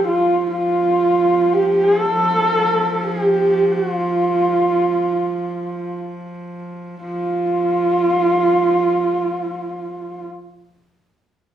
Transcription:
Already playing: F3
0.08 F4
0.51 F4
1.53 G4
1.83 G#4
2.00 A4
3.07 G4
3.72 F#4
3.90 F4
7.03 F3 F4

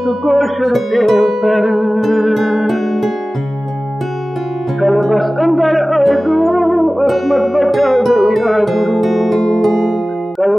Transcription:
Already playing: F#2 B3 B4
0.74 G#3 C#5
1.08 B4
2.03 D4 A4
2.36 G#4
2.69 F#4
3.03 G#4
3.35 C#3 C#4
3.68 C#4
4.01 F#4
4.36 F4
4.67 C#3 G#3 C#4
5.03 C#4
6.05 F#2 A3 C#4 F#4
7.09 F#4
7.74 G#4
8.06 B4
8.36 A4
8.67 F3 G#4
9.03 F#4
9.32 F4
9.64 G#4

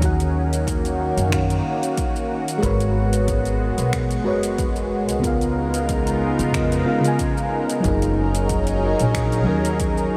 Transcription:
Already playing: D#2 D#3 C#4
0.00 D#3 A#3 C#4 F#4, kick, closed hi-hat, shaker
0.05 F#5
0.20 closed hi-hat, shaker
0.53 closed hi-hat, shaker
0.67 kick, closed hi-hat, shaker
0.85 closed hi-hat, shaker
1.17 F#2, closed hi-hat, shaker
1.29 D#3 C#4 F#4, finger snap, kick, closed hi-hat, shaker
1.33 F5
1.50 closed hi-hat, shaker
1.83 closed hi-hat, shaker
1.97 kick, closed hi-hat, shaker
2.16 shaker
2.48 closed hi-hat, shaker
2.58 G#3 F#4
2.62 G#1 G#3 B3 A#4 B4 C#5, kick, closed hi-hat, shaker
2.80 closed hi-hat, shaker
3.13 closed hi-hat, shaker
3.28 kick, closed hi-hat, shaker
3.45 closed hi-hat, shaker
3.78 B1, closed hi-hat, shaker
3.93 finger snap, kick, closed hi-hat, shaker
4.11 closed hi-hat, shaker
4.24 F#1 G#3 F#4 A#4 B4
4.28 C#5
4.43 closed hi-hat, shaker
4.58 kick, closed hi-hat, shaker
4.76 shaker
5.09 C#2, closed hi-hat, shaker
5.19 C#3 B3
5.23 C#3 B3 D#4 F4 A#4, kick, closed hi-hat, shaker
5.27 F5
5.41 closed hi-hat, shaker
5.74 closed hi-hat, shaker
5.89 kick, closed hi-hat, shaker
6.07 closed hi-hat, shaker
6.39 F2, closed hi-hat, shaker
6.52 C#3 B3 F4 A#4, finger snap, kick, closed hi-hat, shaker
6.56 D#5
6.72 closed hi-hat, shaker
6.84 C#3 B3 F4 A#4 F5
7.00 C#3 B3 F4
7.04 A#4 G#5, closed hi-hat, shaker
7.19 kick, closed hi-hat, shaker
7.37 shaker
7.70 closed hi-hat, shaker
7.80 F#3 C#4 D#4 G#4 A#4
7.84 F#1 G#4 A#4, kick, closed hi-hat, shaker
8.02 closed hi-hat, shaker
8.35 closed hi-hat, shaker
8.49 kick, closed hi-hat, shaker
8.67 closed hi-hat, shaker
8.99 A#1, closed hi-hat, shaker
9.15 finger snap, kick, closed hi-hat, shaker
9.32 closed hi-hat, shaker
9.44 D#2 F#3 D#4 G#4
9.48 A#4
9.65 closed hi-hat, shaker
9.80 kick, closed hi-hat, shaker
9.98 shaker

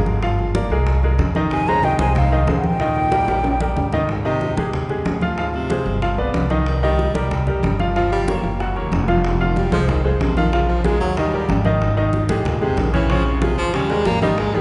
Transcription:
Already playing: G1 G#3 G#4 A#4
0.06 high bongo, high conga
0.22 F3 F4 F5, high bongo, high conga
0.39 high bongo, high conga
0.55 A#3 A#4 D5, high bongo, high conga
0.70 C2 G#3 G#4 A#4, high conga
0.87 high bongo, high conga
1.03 G#3 G#4 A#4, high bongo, high conga
1.18 F2, high bongo, low bongo, high conga
1.35 D#3 D#4 D#5, high bongo, high conga
1.51 C3 G#5, high bongo, high conga
1.67 C#3 G#3 G#4 C5 A#5, high bongo, high conga
1.83 C3 D#3 D#4 D#5 G5, high bongo, high conga
1.99 C2 C3 G#3 G#4 C5 G#5, high bongo, high conga
2.15 G#2 F5, high bongo, high conga, low conga
2.31 D#3 D#4 D#5, high conga
2.47 D#2 G#3 G#4 C5, high bongo, low bongo, high conga
2.57 G#2 F#5
2.64 A#2 G5, high bongo, high conga
2.80 D#3 D#4 D#5, high bongo, high conga
2.96 high bongo, high conga
3.12 G3 G4 A#4, high bongo, high conga
3.28 A#1 G3 G4 A#4, high bongo, high conga
3.44 low bongo, high conga
3.60 G3 G4 A#4, high conga
3.76 G#1, low bongo, low conga
3.92 D#3 D#4 D#5, low bongo, low conga
4.09 G#2, high bongo, high conga
4.25 C3 D#3 D#4 D#5, high bongo, high conga
4.41 high bongo, high conga
4.57 D#2 G#3 G4 G#4, high bongo, high conga
4.73 high bongo, high conga, low conga
4.89 G#3 G4 G#4, high conga, low conga
5.05 D2, high bongo, low bongo, high conga
5.21 F3 F4 F5, high bongo, high conga
5.38 G#2 F3 F4 F5, high bongo, high conga
5.54 C3, high bongo, high conga
5.70 G#3 G#4 C5, high bongo, high conga
5.86 G1, high conga
6.02 F3 F4 F5, high bongo, high conga
6.18 B1 B3 B4 D5, high bongo, high conga
6.34 C2, high bongo, low bongo, high conga
6.50 D#3 D#4 D#5, high bongo, high conga
6.66 D#3, high bongo, high conga
6.83 D#3 G3 D#4 D#5, high bongo, high conga
6.99 high bongo, high conga
7.14 C2 G3 G4 A#4, high bongo, high conga
7.31 high bongo, high conga, low conga
7.47 G3 G4 A#4, high conga, low conga
7.63 G1, high bongo, low bongo, high conga
7.79 F3 F4 F5, high bongo, high conga
7.95 F3 F4 F5, high bongo, high conga
8.12 G3, high bongo, high conga
8.28 A#3 A#4 C#5, high bongo, high conga
8.43 F#1, high conga
8.60 F#3 F#4 F#5, high bongo, high conga
8.76 D#2 A#3 A#4 C#5, high bongo, high conga
8.91 F1 E2, high bongo, low bongo, high conga
9.08 G2 F3 F4 F5, high bongo, high conga
9.24 G#2, high bongo
9.36 C3
9.40 F3 F4 F5, high bongo, high conga
9.46 D#3
9.56 G3, high bongo, high conga
9.72 C2 F3 G#3 G#4 C5, high bongo, high conga
9.88 D#3, high bongo, high conga, low conga
10.04 G2 G#3 G#4 C5, high conga
10.20 A#1 C3, high bongo, low bongo, high conga
10.37 D#3 F3 F4 F5, high bongo, high conga
10.53 C#3 F3 F4 F5, high bongo, high conga
10.69 F3, high bongo, high conga
10.84 G#3 G#4 A#4, high bongo, high conga
11.00 D#2 F#3, high conga
11.17 D#3 G3 D#4 D#5, high bongo, high conga
11.33 A#1 G3 G4 A#4, high bongo, high conga
11.49 G#1, high bongo, low bongo, high conga
11.65 D#3 D#4 D#5, high bongo, high conga
11.81 high bongo, high conga
11.97 D#3 D#4 D#5, high bongo, high conga
12.13 high bongo, high conga
12.29 D#2 A2 G#3 G4 G#4, high bongo, high conga
12.45 A#2, high bongo, high conga, low conga
12.61 C3 G#3 G4 G#4, high conga
12.77 A#1 D#3, high bongo, low bongo, high conga
12.93 C#3 E3 C#4 C#5, high bongo, high conga
13.10 C#3 F3 C#4 C#5, high bongo, high conga
13.26 G#2, high bongo, high conga
13.42 C3 F3 F4 G#4, high bongo, high conga
13.57 D#2 F3, high conga
13.74 C#3 G3 C#4 C#5, high bongo, high conga
13.89 G3 G#3 G4 A#4, high bongo, high conga
14.05 G#1 A#3, high bongo, high conga
14.22 D#3 G3 D#4 D#5, low bongo, high conga
14.38 G#3, high bongo, high conga
14.54 D#3 G3 G4 G#4, high bongo, high conga

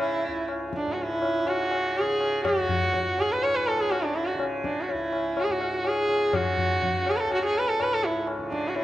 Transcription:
Already playing: C#2 G#2 C#3
0.01 E4
0.24 tabla te
0.28 C#2
0.48 tabla na
0.73 D4, tabla ke
0.86 G#2
0.93 F#4
0.98 tabla tin
1.02 E4
1.22 tabla na
1.43 C#3, tabla na
1.49 F#4
1.71 tabla na
1.97 G#4, tabla na
2.01 C#3
2.21 tabla na
2.45 F#4, tabla na, tabla ge
2.60 C#2
2.69 tabla ge
2.94 tabla tin, tabla ge
3.18 G#2 G#4, tabla na
3.32 B4
3.43 C#5, tabla na
3.56 B4
3.68 A4, tabla na
3.75 C#3
3.81 G#4
3.91 F#4, tabla na
4.02 D4
4.15 E4, tabla te
4.26 F#4
4.34 C#3
4.40 tabla na
4.64 D4, tabla ke
4.81 F#4
4.89 E4, tabla tin
4.93 C#2
5.13 tabla na
5.37 F#4, tabla na
5.44 G#4
5.48 G#2 F#4
5.61 tabla na
5.85 G#4, tabla na
6.07 C#3, tabla na
6.33 F#4, tabla na, tabla ge
6.58 tabla ge
6.65 C#3
6.82 tabla tin, tabla ge
7.06 G#4, tabla na
7.16 A4 B4
7.24 C#2
7.30 F#4, tabla na
7.45 G#4
7.55 B4, tabla na
7.68 A4
7.80 G#2 B4, tabla na
7.93 A4
8.03 E4, tabla te
8.27 tabla na
8.38 C#3
8.51 D4, tabla ke
8.68 F#4
8.75 E4, tabla tin

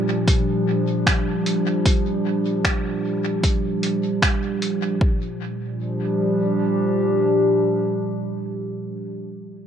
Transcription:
Already playing: A#2 F3 G3 D4 G4
0.28 kick, closed hi-hat
1.07 finger snap, kick, closed hi-hat
1.46 closed hi-hat
1.86 kick, closed hi-hat
2.65 finger snap, kick, closed hi-hat
3.44 kick, closed hi-hat
3.83 closed hi-hat
4.22 finger snap, kick, closed hi-hat
4.62 closed hi-hat
5.01 A#2, kick
5.16 F3
5.28 G3
5.38 D4
5.50 G4

